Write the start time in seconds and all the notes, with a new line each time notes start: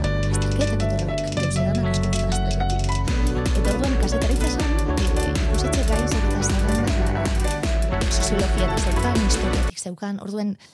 Already playing: D3
0.03 G1 G3 D4 F#4 A4 B4 D5, closed hi-hat
0.23 closed hi-hat
0.30 G3 D4 F#4 A4
0.34 B4
0.42 closed hi-hat
0.52 closed hi-hat
0.61 D5, closed hi-hat, open hi-hat
0.67 closed hi-hat
0.80 E5, closed hi-hat
0.99 closed hi-hat
1.08 E5
1.18 closed hi-hat
1.27 closed hi-hat
1.32 closed hi-hat
1.37 F#1 D5, closed hi-hat
1.40 closed hi-hat
1.43 closed hi-hat
1.55 F#3 F#4 A4 C#5 E5, closed hi-hat
1.75 closed hi-hat
1.82 F#3 F#4 A4 C#5
1.86 E5
1.94 closed hi-hat
2.03 closed hi-hat
2.13 E5, closed hi-hat, open hi-hat
2.19 closed hi-hat
2.32 F#5, closed hi-hat
2.51 closed hi-hat
2.60 F#5
2.70 closed hi-hat
2.79 closed hi-hat
2.84 closed hi-hat
2.89 B5, closed hi-hat
2.92 closed hi-hat
2.95 closed hi-hat
3.07 B1 D3 A3 B3 D4 F#4 A4 B4 C#5 D5 F#5, kick, snare, closed hi-hat
3.27 closed hi-hat
3.34 B1 B3 D4 F#4 A4 B4 C#5 D5 F#5
3.46 kick, snare, closed hi-hat
3.55 closed hi-hat
3.65 B3 B4, closed hi-hat
3.68 closed hi-hat
3.71 B1 D4 F#4 A4 B4 F#5, closed hi-hat
3.84 C#4 C#5, kick, snare, closed hi-hat
4.03 closed hi-hat
4.12 C#4 C#5
4.22 kick, snare, closed hi-hat
4.31 closed hi-hat
4.36 closed hi-hat
4.41 B3 B4, closed hi-hat
4.44 closed hi-hat
4.47 closed hi-hat
4.59 D3 D4 E4 F#4 C#5 D5 F#5, kick, snare, closed hi-hat
4.79 closed hi-hat
4.86 D2 D3 D4 E4 F#4 A4 C#5 F#5
4.97 kick, snare, closed hi-hat
5.07 closed hi-hat
5.17 D4 D5, closed hi-hat
5.20 closed hi-hat
5.23 D2 D4 F#4 A4 C#5 F#5, closed hi-hat
5.35 E4 E5, kick, snare, closed hi-hat
5.54 closed hi-hat
5.64 E4 E5
5.73 kick, snare, closed hi-hat
5.83 closed hi-hat
5.88 closed hi-hat
5.92 D2 D4 F#4 A4 C#5 D5 F#5, closed hi-hat
5.96 closed hi-hat
5.99 closed hi-hat
6.11 G1 G3 D4 F#4 G4 A4 B4 D5 F#5, kick, snare, closed hi-hat
6.31 closed hi-hat
6.38 G1 G3 D4 F#4 G4 A4 B4 F#5
6.42 B4
6.49 kick, snare, closed hi-hat
6.59 closed hi-hat
6.68 D4 D5, closed hi-hat
6.72 closed hi-hat
6.75 G1 D4 F#4 G4 B4 F#5, closed hi-hat
6.87 E4 E5, kick, snare, closed hi-hat
7.06 closed hi-hat
7.16 E4 E5
7.25 kick, snare, closed hi-hat
7.35 closed hi-hat
7.40 closed hi-hat
7.44 A3 D4 D5, closed hi-hat
7.48 closed hi-hat
7.51 closed hi-hat
7.62 F#3 E4 F#4 A4 C#5 E5, kick, snare, closed hi-hat
7.82 closed hi-hat
7.90 F#1 F#3 E4 F#4 A4 C#5 F#5
7.94 E5
8.01 kick, snare, closed hi-hat
8.11 closed hi-hat
8.20 E4 E5, closed hi-hat
8.23 closed hi-hat
8.27 F#1 E4 F#4 A4 C#5 F#5, closed hi-hat
8.39 F#4 F#5, kick, snare, closed hi-hat
8.57 F#3 F#4 A4 C#5 E5, closed hi-hat
8.68 A4 A5
8.77 kick, snare, closed hi-hat
8.87 closed hi-hat
8.92 F#3, closed hi-hat
8.96 F#2 E4 F#4 A4 B4 C#5 E5 F#5 B5, closed hi-hat
8.99 closed hi-hat
9.03 closed hi-hat
9.14 B1 B3 D4 F#4 A4 B4 C#5 F#5, kick, snare, closed hi-hat, riser
9.34 snare, closed hi-hat
9.42 B1 B3 D4 F#4 A4 B4 C#5 D5 F#5
9.53 kick, snare, closed hi-hat
9.63 closed hi-hat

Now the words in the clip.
azterketak etorrek gauzedanak asko gustadaz ez beti. Eta orduen, kasetaritza zan, e, ikusitxe gaizek eta zerrendak, ba, e, soziologiatik zeukan, historiatik zeukan, orduen,